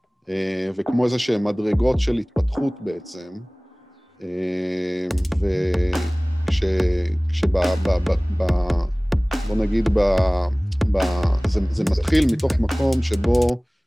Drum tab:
HH |x-----x-----x-----x-----x-----x-----x-----x-----|x-----x-----x-----x-----x-----x-----x-----x-----|------------------------------------------------|x-x-x-------------------------------------------|
CP |------------------------x-----------------------|------------------------x-----------------------|------------------------------------------------|------------------------x-----------------------|
SD |------------------------o-----------------------|------------------------o-----------------------|------------------------------------------------|------------------------o-----------------------|
BD |------------------------------------------------|o-----o-----------o-----------------------------|------------------------------------------------|o-----o-----------o--------------------o--------|

HH |------------------------------------------------|------------------------------------------------|------------------------------------------------|x-----x-x-x-x--x--x-----x-----x-----x-----x-x---|
CP |------------------------x-----------------------|------------------------x-----------------------|------------------------x-----------------------|------------------------x-----------------------|
SD |------------------------o-----------------------|------------------------o-----------------------|------------------------o-----------------------|------------------------o-----------------------|
BD |o-----------------o-----------o-----o-----------|o-----o-----------o--------------------o--------|o-----------------o-----------o-----o-----------|o-----o-----------o--------------------o--------|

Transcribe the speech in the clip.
וכמו איזה שהן מדרגות של התפתחות בעצם, וכש... ב, ב, בוא נגיד, ב, ב, זה, זה מתחיל מתוך מקום שבו